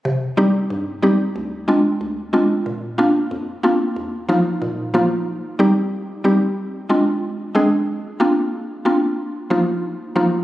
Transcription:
\new Staff \with { instrumentName = "Synth pluck" } { \time 4/4 \key c \minor \tempo 4 = 92 << { r8 <g c' ees' g'>8 r8 <g c' ees' g'>8 r8 <aes c' d' f'>8 r8 <aes c' d' f'>8 | r8 <bes c' d' f'>8 r8 <bes c' d' f'>8 r8 <f bes ees' f'>8 r8 <f bes ees' f'>8 | r8 <g c' ees' g'>8 r8 <g c' ees' g'>8 r8 <aes c' d' f'>8 r8 <aes c' d' aes'>8 | r8 <bes c' d' f'>8 r8 <bes c' d' f'>8 r8 <f bes ees' f'>8 r8 <f bes ees' f'>8 | } \\ { c4 g,4 d,4 d,4 | bes,4 f,4 ees,4 bes,4 | r1 | r1 | } >> }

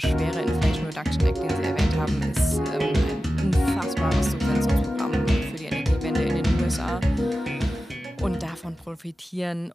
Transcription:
<<
  \new Staff \with { instrumentName = "Analog polysynth" } { \time 4/4 \key ees \minor \tempo 4 = 103 <des' f' ges' bes'>4~ <des' f' ges' bes'>16 r8. <des' f' ges' bes'>16 <des' f' ges' aes' bes'>4~ <des' f' ges' aes' bes'>16 r8 | r16 <des' f' ges' aes'>4 r8. <des' f' ges' bes'>16 r16 <des' f' ges' des''>16 <des' f' ges' des''>8 r16 <ces' ees' f' bes'>8~ | <ces' ees' f' bes'>4 r4 <ces' ees' f' bes'>16 <ces' ees' f' bes'>4~ <ces' ees' f' bes'>16 r8 | r16 <ces' ees' f' bes'>4 r8. <ces' ees' f' bes'>16 r16 <ces' ees' f' bes'>16 <ces' ees' f' bes'>8 r16 <ces' ees' f' bes'>16 r16 | }
  \new Staff \with { instrumentName = "Clean electric guitar" } { \time 4/4 \key ees \minor ees'16 r8 des'16 bes16 r8 des'16 r8 bes16 des'16 r16 bes16 r16 bes16 | ees'16 r8 des'16 bes16 r8 des'16 r8 bes16 des'16 r16 bes16 r16 bes16 | des'16 r8 ces'16 bes16 r8 des'16 r8 ces'16 des'16 r16 bes16 r16 bes16 | des'16 r8 ces'16 bes16 r8 des'16 r8 ces'16 ees'16 r16 des'16 r16 bes16 | }
  \new Staff \with { instrumentName = "Slap bass" } { \clef bass \time 4/4 \key ees \minor ees,8 r16 ees,16 ees8 r16 ees,16 r8 ges,8 ees,8 des,8 | ees,8 r16 ees16 r8 ees,8 r16 ges,16 r16 ees,16 des,8 des,8~ | des,8 r16 des,16 des8 r16 ces16 r8 des,8 ees,8 ces,8 | des,8 r16 des16 r8 ces8 r16 des,16 r16 ees,16 des,8 ces,8 | }
  \new DrumStaff \with { instrumentName = "Drums" } \drummode { \time 4/4 <hh bd>16 hh16 hh16 hh16 <hh bd sn>16 hh16 hh16 hh16 <hh bd>16 hh16 hh16 hh16 <hh bd sn>16 hh16 hho16 hh16 | <hh bd>16 hh16 hh16 hh16 <hh bd sn>16 hh16 hh16 hh16 <hh bd>16 hh16 hh16 hh16 <hh bd sn>16 hh16 hho16 hh16 | <hh bd>16 hh16 hh16 hh16 <hh bd sn>16 hh16 hh16 hh16 <hh bd>16 hh16 hh16 hh16 <hh bd sn>16 hh16 hho16 hh16 | <hh bd>16 hh16 hh16 hh16 <hh bd sn>16 hh16 hh16 hh16 <hh bd>16 hh16 hh16 hh16 <hh bd sn>16 hh16 hho16 hh16 | }
>>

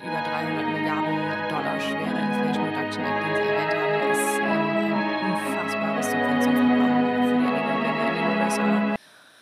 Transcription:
<<
  \new Staff \with { instrumentName = "Violin section" } { \time 6/8 \key gis \minor \tempo 4. = 40 gis''8 dis''8 gis''8 dis''8 gis''8 dis''8 | gis''8 e''8 gis''8 e''8 gis''8 e''8 | dis''4. e''4. | }
  \new Staff \with { instrumentName = "Viola section" } { \time 6/8 \key gis \minor << { b'8 gis'8 b'8 gis'8 b'8 gis'8 | cis''8 e''8 cis''8 e''8 cis''8 e''8 | b'4. cis''8. b'8. | } \\ { dis'8 gis'8 dis'8 gis'8 dis'8 gis'8 | e'8 gis'8 e'8 gis'8 e'8 gis'8 | gis'4. gis'4. | } >> }
  \new Staff \with { instrumentName = "Violin section" } { \time 6/8 \key gis \minor dis'4. cis'8 b8 dis'8 | gis'4. e'8 dis'8 cis'8 | b4. cis'4. | }
  \new Staff \with { instrumentName = "Cello section" } { \time 6/8 \key gis \minor ais4 gis4. b8 | dis'4 cis'8 gis4. | cis'4 b8 ais4 gis8 | }
  \new Staff \with { instrumentName = "Double bass section" } { \clef bass \time 6/8 \key gis \minor gis,,2.~ | gis,,2. | gis,,4. cis,4. | }
>>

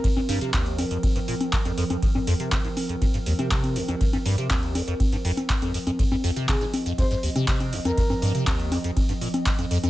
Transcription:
<<
  \new Staff \with { instrumentName = "Soft synth lead" } { \time 4/4 \key c \phrygian \tempo 4 = 121 r1 | r1 | r1 | r4 aes'16 r8. c''16 c''16 r4 r16 bes'16~ |
bes'8. r2. r16 | }
  \new Staff \with { instrumentName = "Ambient pad" } { \time 4/4 \key c \phrygian << { bes'1~ | bes'1~ | bes'1 | ees''1~ |
ees''1 | } \\ { <f c'>1~ | <f c'>1~ | <f c'>1~ | <f c'>1~ |
<f c'>1 | } >> }
  \new Staff \with { instrumentName = "Acid bass" } { \clef bass \time 4/4 \key c \phrygian f,16 g,16 g,16 c16 ees,8 f,16 f,16 r16 g,16 bes,16 r8 f,16 f,16 f,16 | f,16 g,16 f,16 c16 r16 aes,16 r16 f,16 f,16 g,16 ees,16 c16 c8 f,16 f,16 | f,16 g,16 g,16 c16 ees,8 f,16 f,16 r16 g,16 f,16 r8 f,16 f,16 f,16 | f,16 g,16 f,16 c16 c16 aes,16 r16 f,16 f,16 g,16 ees,16 c16 c8 f,16 f,16 |
f,16 g,16 g,16 c16 ees,8 f,16 f,16 r16 g,16 bes,16 r8 f,16 f,16 f,16 | }
  \new DrumStaff \with { instrumentName = "Drums" } \drummode { \time 4/4 <bd cymr>16 cgho16 hho16 hh16 <hc cgho bd cymr>16 hh16 <cgho hho>16 hh16 <cgho bd cymr>16 hh16 hho16 <cgho hh>16 <hc bd cymr>16 <cgho hh>16 hho16 <cgho hh>16 | <bd cymr>16 cgho16 hho16 hh16 <hc cgho bd cymr>16 hh16 <cgho hho>16 hh16 <cgho bd cymr>16 hh16 hho16 <cgho hh>16 <hc bd cymr>16 <cgho hh>16 hho16 <cgho hh>16 | <bd cymr>16 <cgho hh>16 hho16 hh16 <hc cgho bd cymr>16 hh16 <cgho hho>16 hh16 <cgho bd cymr>16 hh16 hho16 <cgho hh>16 <hc bd cymr>16 <cgho hh>16 hho16 <cgho hh>16 | <bd cymr>16 cgho16 hho16 hh16 <hc cgho bd cymr>16 hh16 <cgho hho>16 hh16 <cgho bd cymr>16 hh16 hho16 <cgho hh>16 <hc bd cymr>16 <cgho hh>16 hho16 <cgho hh>16 |
<bd cymr>16 cgho16 hho16 hh16 <hc cgho bd cymr>16 hh16 <cgho hho>16 hh16 <cgho bd cymr>16 hh16 hho16 <cgho hh>16 <hc bd cymr>16 <cgho hh>16 hho16 <cgho hh>16 | }
>>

